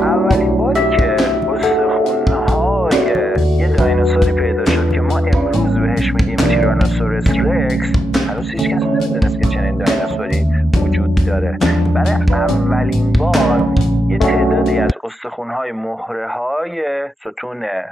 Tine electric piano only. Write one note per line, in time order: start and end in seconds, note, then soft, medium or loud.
0.00 0.33 G3 medium
0.00 0.32 A#3 medium
0.00 0.32 D4 medium
0.00 0.32 E4 medium
0.00 0.71 F#4 medium
0.00 0.32 G4 medium
0.00 0.32 C#5 medium
0.00 0.77 D5 medium
0.31 3.75 A3 soft
0.31 3.75 D4 soft
0.31 3.75 E4 medium
0.31 3.75 C#5 soft
0.75 1.58 G4 medium
0.75 1.64 E5 loud
1.63 2.89 A4 medium
1.63 2.88 F#5 medium
2.93 3.75 F#4 medium
2.93 3.81 D5 medium
3.79 4.61 G3 medium
3.79 4.65 D4 medium
3.79 4.62 F#4 medium
3.79 5.49 B4 medium
4.66 5.48 G#3 medium
4.66 5.49 D4 medium
4.66 5.49 F4 medium
5.54 6.12 G3 medium
5.54 6.13 B3 soft
5.54 6.13 C#4 medium
6.40 7.23 D#3 medium
6.40 7.23 F3 medium
6.40 7.23 A#3 medium
6.40 7.23 D4 medium
7.28 7.86 D3 soft
7.28 7.86 E3 soft
7.28 7.87 A3 medium
7.28 7.87 C#4 medium
8.58 8.97 D3 medium
8.58 8.97 E3 soft
8.58 8.97 A3 soft
8.58 8.97 C#4 medium
10.76 11.34 F#3 medium
10.76 11.35 G3 soft
10.76 11.35 D4 medium
11.61 12.44 F3 medium
11.61 12.44 G#3 medium
11.61 12.45 D4 medium
12.48 13.31 G3 medium
12.48 13.31 B3 medium
12.48 13.31 C#4 medium
13.36 14.18 D3 medium
13.36 14.18 A3 soft
13.36 14.19 C#4 medium
14.20 14.92 A3 medium
14.20 14.92 C#4 medium
14.20 14.92 D4 medium
14.20 14.92 F#4 loud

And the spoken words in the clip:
اولین باری که استخونهای یه دایناسوری پیدا شد که ما امروز بهش میگیم تیرانوسورس رکس هنوز هیچ کس نمی‌دونست که چنین دایناسوری وجود داره. برای اولین بار یه تعدادی از استخونهای مهره های ستون